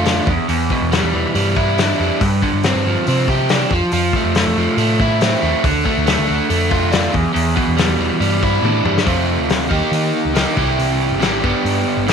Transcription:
0.00 0.19 F2 medium
0.00 0.28 D3 medium
0.00 0.28 A3 medium
0.00 0.28 F4 medium
0.05 0.31 D4 medium
0.05 snare loud
0.05 open hi-hat medium
0.27 0.37 E2 medium
0.27 0.48 E2 medium
0.27 kick loud
0.49 0.68 E2 loud
0.49 1.57 E2 medium
0.49 open hi-hat medium
0.70 1.79 B2 medium
0.70 kick medium
0.82 1.01 E2 medium
0.92 1.34 G3 medium
0.92 snare loud
0.92 open hi-hat medium
1.03 1.13 E2 medium
1.13 1.24 E2 medium
1.13 2.21 E3 medium
1.35 1.92 G2 medium
1.35 2.00 G3 medium
1.35 open hi-hat medium
1.56 2.21 E4 medium
1.56 kick medium
1.78 2.21 D4 medium
1.78 snare loud
1.78 open hi-hat medium
2.00 2.09 F2 medium
2.00 2.22 G3 medium
2.21 3.28 G2 medium
2.21 2.40 G2 loud
2.21 kick loud
2.21 open hi-hat medium
2.42 3.50 D3 medium
2.42 kick medium
2.54 2.73 G2 medium
2.63 3.06 C4 medium
2.63 snare loud
2.63 open hi-hat medium
2.75 2.84 G2 medium
2.86 2.95 G2 medium
2.86 3.72 F3 medium
3.07 3.64 C3 loud
3.07 3.72 C4 medium
3.07 open hi-hat medium
3.28 3.72 G4 medium
3.28 kick medium
3.49 3.71 D4 medium
3.49 snare loud
3.49 open hi-hat medium
3.70 3.80 F2 medium
3.70 3.92 F3 medium
3.70 kick loud
3.92 4.12 F2 loud
3.92 4.57 F3 medium
3.92 open hi-hat medium
4.13 4.36 A3 medium
4.13 kick medium
4.25 4.44 F2 medium
4.35 4.77 A3 medium
4.35 snare loud
4.35 open hi-hat medium
4.47 4.56 F2 medium
4.57 4.66 F2 medium
4.57 5.65 F3 medium
4.77 5.34 A2 loud
4.77 5.41 A3 medium
4.77 open hi-hat medium
5.00 5.65 E4 medium
5.00 kick medium
5.21 5.65 C4 medium
5.21 snare loud
5.21 open hi-hat medium
5.42 5.52 D#2 medium
5.42 5.64 A3 medium
5.64 5.83 D2 loud
5.64 6.26 D3 medium
5.64 kick loud
5.64 open hi-hat medium
5.85 6.05 A3 medium
5.85 kick medium
5.97 6.16 D2 medium
6.07 6.49 A3 medium
6.07 snare loud
6.07 open hi-hat medium
6.18 6.28 D2 medium
6.27 6.39 D2 medium
6.27 7.14 D3 medium
6.50 7.07 F2 loud
6.50 7.14 A3 medium
6.50 open hi-hat medium
6.71 7.14 F4 medium
6.71 kick medium
6.92 7.14 D4 medium
6.92 snare loud
6.92 open hi-hat medium
7.12 7.33 E2 medium
7.12 7.24 E2 medium
7.12 kick loud
7.34 8.42 E2 medium
7.34 7.55 E2 loud
7.34 open hi-hat medium
7.56 8.64 B2 medium
7.56 kick medium
7.67 7.87 E2 medium
7.77 8.19 G3 medium
7.77 snare loud
7.77 open hi-hat medium
7.88 7.98 E2 medium
7.99 8.09 E2 medium
7.99 9.05 E3 medium
8.20 8.58 G2 loud
8.20 8.84 G3 medium
8.20 open hi-hat medium
8.43 9.07 E4 medium
8.43 kick medium
8.62 8.83 A2 medium
8.62 9.07 D4 medium
8.62 high tom medium
8.84 9.04 G2 medium
8.84 9.07 G3 medium
8.84 mid tom medium
8.98 snare medium
9.05 9.69 F2 medium
9.05 9.38 F2 medium
9.05 9.69 C3 medium
9.05 9.68 F3 medium
9.05 9.70 A3 medium
9.05 9.70 C4 medium
9.05 9.71 F4 medium
9.05 kick loud
9.05 open hi-hat medium
9.38 9.67 D2 medium
9.49 snare loud
9.49 open hi-hat medium
9.69 9.81 D#2 medium
9.69 10.33 D#3 medium
9.69 10.34 A#3 medium
9.69 10.34 D#4 medium
9.69 10.35 G4 medium
9.69 kick medium
9.91 10.11 D#3 medium
9.91 open hi-hat medium
10.25 10.44 C#2 medium
10.34 10.55 D#3 medium
10.34 10.56 A#3 medium
10.34 10.57 D#4 medium
10.34 10.57 G4 medium
10.34 snare loud
10.34 open hi-hat medium
10.55 10.76 C2 medium
10.55 11.19 C3 medium
10.55 11.20 E3 medium
10.55 11.20 G3 medium
10.55 11.21 E4 medium
10.55 11.21 G4 medium
10.55 kick loud
10.79 11.13 C2 medium
10.79 open hi-hat soft
11.11 11.39 G#1 medium
11.20 11.41 C3 medium
11.20 11.42 E3 medium
11.20 11.42 G3 medium
11.20 11.42 E4 medium
11.20 11.43 G4 medium
11.20 snare medium
11.20 open hi-hat soft
11.42 11.53 G1 medium
11.42 12.06 G2 medium
11.42 12.07 D3 medium
11.42 12.07 G3 medium
11.42 12.07 B3 medium
11.42 12.08 D4 medium
11.42 12.08 G4 medium
11.42 kick loud
11.64 11.83 G2 medium
11.64 open hi-hat medium
11.97 12.12 G1 medium
12.08 12.12 G2 medium
12.08 12.12 D3 medium
12.08 12.12 G3 medium
12.08 open hi-hat medium

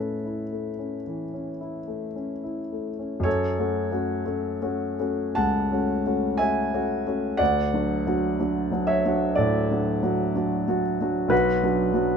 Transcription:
0.00 1.03 A2 soft
0.00 0.14 A3 soft
0.00 0.79 C#4 soft
0.00 0.25 E4 soft
0.00 2.15 A4 soft
0.00 3.28 B4 medium
0.25 0.69 E4 soft
0.52 0.96 A3 soft
0.79 1.23 C#4 soft
1.07 1.51 E3 soft
1.34 1.78 C#4 soft
1.61 2.05 E4 soft
1.87 2.32 A3 soft
2.16 2.60 C#4 soft
2.44 2.89 E4 soft
2.72 3.15 A3 soft
2.99 3.25 C#4 soft
3.20 3.55 F#2 medium
3.20 5.35 C#5 medium
3.25 5.32 A4 medium
3.59 3.88 A3 soft
3.59 3.89 C#4 soft
3.59 3.89 F#4 soft
3.92 4.22 A3 soft
3.92 4.22 C#4 soft
3.92 4.23 F#4 soft
4.26 4.58 A3 soft
4.26 4.58 C#4 soft
4.26 4.58 F#4 soft
4.62 4.96 A3 soft
4.62 4.96 C#4 soft
4.62 4.96 F#4 soft
4.99 5.33 A3 soft
4.99 5.33 C#4 soft
4.99 5.33 F#4 soft
5.35 5.71 C#2 soft
5.35 6.35 F#5 medium
5.35 6.39 A5 medium
5.72 6.02 A3 soft
5.72 6.02 C#4 soft
5.72 6.03 F#4 soft
6.06 6.36 A3 soft
6.06 6.37 C#4 soft
6.06 6.37 F#4 soft
6.38 6.70 A3 soft
6.38 6.70 C#4 soft
6.38 6.70 F#4 soft
6.38 7.36 E5 medium
6.38 7.39 G#5 medium
6.73 7.03 A3 soft
6.73 7.03 C#4 soft
6.73 7.04 F#4 soft
7.07 7.37 A3 soft
7.07 7.37 C#4 soft
7.07 7.37 F#4 soft
7.37 7.72 D2 medium
7.37 8.85 D5 medium
7.37 8.88 F#5 medium
7.74 8.04 F#3 soft
7.74 8.04 D4 soft
7.74 8.04 F#4 soft
8.07 8.37 F#3 soft
8.07 8.37 D4 soft
8.07 8.37 F#4 soft
8.40 8.70 F#3 soft
8.40 8.70 D4 soft
8.40 8.70 F#4 soft
8.71 9.01 F#3 soft
8.71 9.02 D4 soft
8.71 9.02 F#4 soft
8.87 9.33 C#5 medium
8.87 9.36 E5 medium
9.06 9.35 F#3 soft
9.06 9.35 D4 soft
9.06 9.35 F#4 soft
9.36 9.69 A2 medium
9.36 10.79 A4 medium
9.36 10.83 D5 medium
9.71 10.00 F#3 soft
9.71 10.00 D4 soft
9.71 10.00 F#4 soft
10.03 10.32 F#3 soft
10.03 10.32 D4 soft
10.03 10.32 F#4 soft
10.36 10.65 F#3 soft
10.36 10.65 D4 soft
10.36 10.65 F#4 soft
10.68 10.97 F#3 soft
10.68 10.97 D4 soft
10.68 10.97 F#4 soft
11.01 11.29 F#3 soft
11.01 11.29 D4 soft
11.01 11.29 F#4 soft
11.28 11.60 B1 medium
11.28 11.63 F#4 medium
11.28 12.16 B4 medium
11.63 11.90 F#3 soft
11.63 11.90 D4 soft
11.63 11.91 F#4 soft
11.93 12.16 F#3 soft
11.93 12.16 D4 soft
11.93 12.16 F#4 soft

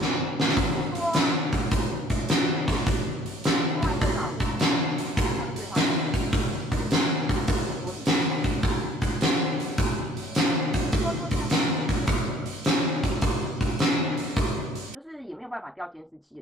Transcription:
0.02 snare medium
0.40 snare medium
0.49 snare medium
0.57 kick medium
0.57 open hi-hat medium
0.95 open hi-hat soft
1.13 snare loud
1.13 open hi-hat medium
1.53 kick medium
1.53 open hi-hat soft
1.71 kick loud
1.71 open hi-hat medium
2.10 kick medium
2.10 open hi-hat soft
2.29 snare loud
2.29 open hi-hat medium
2.68 kick medium
2.68 snare soft
2.68 open hi-hat soft
2.86 kick loud
2.86 open hi-hat medium
3.26 open hi-hat soft
3.44 snare medium
3.44 open hi-hat medium
3.82 kick medium
3.82 open hi-hat soft
4.01 kick medium
4.01 open hi-hat medium
4.40 kick medium
4.40 open hi-hat soft
4.59 snare loud
4.59 open hi-hat medium
4.98 open hi-hat soft
5.17 kick medium
5.17 open hi-hat medium
5.56 open hi-hat soft
5.75 snare loud
5.75 open hi-hat medium
6.14 kick medium
6.14 open hi-hat soft
6.33 kick medium
6.33 open hi-hat medium
6.72 kick medium
6.72 open hi-hat soft
6.91 snare loud
6.91 open hi-hat medium
7.29 kick medium
7.29 open hi-hat soft
7.48 kick medium
7.48 open hi-hat medium
7.87 open hi-hat soft
8.06 snare loud
8.06 open hi-hat medium
8.44 kick medium
8.44 open hi-hat soft
8.63 kick loud
8.63 open hi-hat medium
9.02 kick medium
9.02 open hi-hat soft
9.21 snare medium
9.21 open hi-hat medium
9.60 open hi-hat soft
9.78 kick medium
9.78 open hi-hat medium
10.17 open hi-hat soft
10.35 snare loud
10.35 open hi-hat medium
10.74 kick medium
10.74 open hi-hat soft
10.92 kick loud
10.92 open hi-hat medium
11.31 kick medium
11.31 open hi-hat soft
11.50 snare medium
11.50 open hi-hat medium
11.89 kick medium
11.89 open hi-hat soft
12.07 kick medium
12.07 open hi-hat medium
12.46 open hi-hat soft
12.65 snare loud
12.65 open hi-hat medium
13.04 kick medium
13.04 open hi-hat soft
13.21 kick loud
13.21 open hi-hat medium
13.61 kick medium
13.61 open hi-hat soft
13.79 snare loud
13.79 open hi-hat medium
14.17 open hi-hat soft
14.36 kick loud
14.36 open hi-hat medium
14.75 open hi-hat soft

